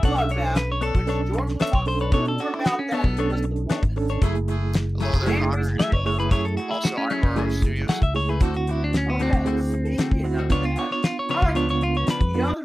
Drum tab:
HH |xxx-x-xxx-xxx-ox|xxx-x-x-xxxxxxox|xxx-x-xxx-xxx-ox|xxx-x-x-xxxxxxox|
SD |-o--o------oo---|----o-o-----o---|----o------oo---|---oo-------o---|
BD |o------o-----o--|o------o-----o--|o------o-----o--|o------o--o--o--|

HH |xxx-x-xxx-xxx-ox|xxx-x-x-xxxxxxox|
SD |----o-------o---|---oo-------o---|
BD |o------o-----o--|o------o-----o--|